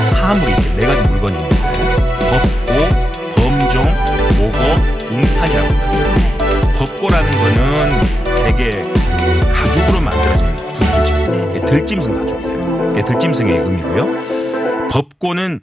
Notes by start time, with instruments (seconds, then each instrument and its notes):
Already playing: string section B4
0.00 shaker
0.12 sub bass E1, string section E3 F#3 F#4, supersaw synth F#4 E5, analog synth lead E5, kick, closed hi-hat, shaker
0.23 closed hi-hat, shaker
0.35 open hi-hat, shaker
0.46 sub bass E1, supersaw synth F#4 B4 F#5, analog synth lead F#5, closed hi-hat, shaker
0.58 kick, snare, closed hi-hat, shaker
0.70 closed hi-hat, shaker
0.81 sub bass E1, supersaw synth F#4 B4 D5, analog synth lead D5, open hi-hat, shaker
0.93 finger snap, closed hi-hat, shaker
1.05 sub bass E1, supersaw synth F#4 F#5, analog synth lead F#5, kick, closed hi-hat, shaker
1.16 closed hi-hat, shaker
1.28 open hi-hat, shaker
1.40 closed hi-hat, shaker
1.51 sub bass E1, supersaw synth F#4 B4 A5, analog synth lead A5, kick, snare, closed hi-hat, shaker
1.63 sub bass E1, supersaw synth F#4 B4 F#5, analog synth lead F#5, closed hi-hat, shaker
1.74 finger snap, open hi-hat, shaker
1.86 closed hi-hat, shaker
1.98 sub bass E1, supersaw synth F#4 B4 E5, analog synth lead E5, kick, closed hi-hat, shaker
2.09 closed hi-hat, shaker
2.21 snare, open hi-hat, shaker
2.32 sub bass E1, supersaw synth F#4 B4 F#5, analog synth lead F#5, closed hi-hat, shaker
2.44 kick, snare, closed hi-hat, shaker
2.56 closed hi-hat, shaker
2.67 sub bass E1, supersaw synth F#4 B4 D5, analog synth lead D5, open hi-hat, shaker
2.79 finger snap, closed hi-hat, shaker
2.91 sub bass E1, supersaw synth F#4 B4, analog synth lead F#5, kick, closed hi-hat, shaker
3.02 closed hi-hat, shaker
3.14 open hi-hat, shaker
3.26 closed hi-hat, shaker
3.37 sub bass E1, supersaw synth F#4 B4 A5, analog synth lead A5, kick, snare, closed hi-hat, shaker
3.49 sub bass E1, supersaw synth F#4 B4 F#5, analog synth lead F#5, closed hi-hat, shaker
3.60 finger snap, open hi-hat, shaker
3.72 closed hi-hat, shaker
3.84 sub bass G1, string section D3 A3 G4, supersaw synth D4 G4 A4 B4 G5, analog synth lead G5, kick, closed hi-hat, shaker
3.95 closed hi-hat, shaker
4.07 open hi-hat, shaker
4.19 sub bass G1, supersaw synth D4 G4 A4 B4 A5, analog synth lead A5, closed hi-hat, shaker
4.30 kick, snare, closed hi-hat, shaker
4.42 closed hi-hat, shaker
4.53 sub bass G1, supersaw synth D4 G4 A4 B4 E5, analog synth lead E5, open hi-hat, shaker
4.65 finger snap, closed hi-hat, shaker
4.77 sub bass G1, supersaw synth G4 A4 A5, analog synth lead A5, kick, closed hi-hat, shaker
4.88 closed hi-hat, shaker
5.00 open hi-hat, shaker
5.12 closed hi-hat, shaker
5.23 sub bass G1, supersaw synth D4 G4 A4 B4 G5, analog synth lead G5, kick, snare, closed hi-hat, shaker
5.35 sub bass G1, supersaw synth D4 G4 A4 B4 A5, analog synth lead A5, closed hi-hat, shaker
5.47 finger snap, open hi-hat, shaker
5.58 closed hi-hat, shaker
5.70 sub bass G1, supersaw synth A4, analog synth lead G5, kick, closed hi-hat, shaker
5.81 closed hi-hat, shaker
5.93 snare, open hi-hat, shaker
6.05 sub bass G1, supersaw synth D4 G4 A4 B4 A5, analog synth lead A5, closed hi-hat, shaker
6.16 kick, snare, closed hi-hat, shaker
6.28 closed hi-hat, shaker
6.39 sub bass G1, supersaw synth D4 G4 A4 B4 E5, analog synth lead E5, open hi-hat, shaker
6.51 finger snap, closed hi-hat, shaker
6.63 sub bass G1, supersaw synth D4 G4 A4 B4 A5, analog synth lead A5, kick, closed hi-hat, shaker
6.74 closed hi-hat, shaker
6.86 open hi-hat, shaker
6.98 closed hi-hat, shaker
7.09 sub bass G1, supersaw synth D4 G4 A4 B4 G5, analog synth lead G5, kick, snare, closed hi-hat, shaker
7.21 sub bass G2, supersaw synth D4 G4 A4 B4 A5, analog synth lead A5, closed hi-hat, shaker
7.33 finger snap, open hi-hat, shaker
7.44 closed hi-hat, shaker
7.56 sub bass E1, string section E3 F#3 B3 F#4, supersaw synth F#4 B4 E5, analog synth lead E5, kick, closed hi-hat, shaker
7.67 closed hi-hat, shaker
7.79 open hi-hat, shaker
7.91 sub bass E1, supersaw synth F#4 B4 F#5, analog synth lead F#5, closed hi-hat, shaker
8.02 kick, snare, closed hi-hat, shaker
8.14 closed hi-hat, shaker
8.25 sub bass E1, supersaw synth F#4 B4 D5, analog synth lead D5, open hi-hat, shaker
8.37 finger snap, closed hi-hat, shaker
8.49 sub bass E1, supersaw synth F#4 B4, analog synth lead F#5, kick, closed hi-hat, shaker
8.60 closed hi-hat, shaker
8.72 open hi-hat, shaker
8.84 closed hi-hat, shaker
8.95 sub bass E1, supersaw synth F#4 B4 A5, analog synth lead A5, kick, snare, closed hi-hat, shaker
9.07 sub bass E2, supersaw synth F#4 B4 F#5, analog synth lead F#5, closed hi-hat, shaker
9.19 finger snap, open hi-hat, shaker
9.30 closed hi-hat, shaker
9.42 sub bass D2, string section D3 A3, supersaw synth F#4 A4 D5, analog synth lead D5, kick, closed hi-hat, shaker
9.53 closed hi-hat, shaker
9.65 snare, open hi-hat, shaker
9.77 sub bass D2, supersaw synth F#4 A4 E5, analog synth lead E5, closed hi-hat, shaker
9.88 kick, snare, closed hi-hat, shaker
10.00 closed hi-hat, shaker
10.12 sub bass D2, supersaw synth F#4 A4 C5, analog synth lead C5, open hi-hat, shaker
10.23 finger snap, closed hi-hat, shaker
10.35 sub bass D2, supersaw synth F#4 A4 E5, analog synth lead E5, kick, closed hi-hat, shaker
10.46 closed hi-hat, shaker
10.58 open hi-hat, shaker
10.70 closed hi-hat, shaker
10.81 sub bass D2, supersaw synth F#4 A4 F#5, analog synth lead F#5, snare, closed hi-hat, shaker
10.93 sub bass D2, supersaw synth F#4 A4 E5, analog synth lead E5, closed hi-hat, shaker
11.05 finger snap, open hi-hat, shaker
11.16 closed hi-hat, shaker
11.27 string section C3 A3 E4 A4, grand piano C4 E4 A4 B4, supersaw synth C4 E4 A4 B4 E5, sub drop
11.62 grand piano C4 E4 A4 B4, supersaw synth C4 E4 A4 B4 F#5
11.98 supersaw synth C4 E4 A4 B4 D5
12.09 grand piano C4 E4 A4 B4
12.21 supersaw synth C4 E4 A4 B4 F#5
12.44 grand piano C4 E4 A4 C5
12.67 supersaw synth C4 E4 A4 B4 G5
12.79 grand piano C4 E4 A4 B4, supersaw synth C4 E4 A4 B4 F#5
13.13 grand piano C4 E4 A4 B4, supersaw synth C4 E4 A4 B4 E5, string section A4
13.48 grand piano C4 E4 A4 B4, supersaw synth C4 E4 A4 B4 F#5
13.84 supersaw synth C4 E4 A4 B4 D5
13.95 grand piano C4 E4 A4 B4
14.07 supersaw synth C4 E4 A4 B4 F#5
14.30 grand piano C4 E4 A4 C5
14.54 supersaw synth C4 E4 A4 B4 G5
14.64 grand piano C4 E4 A4 B4, supersaw synth C4 E4 A4 B4 F#5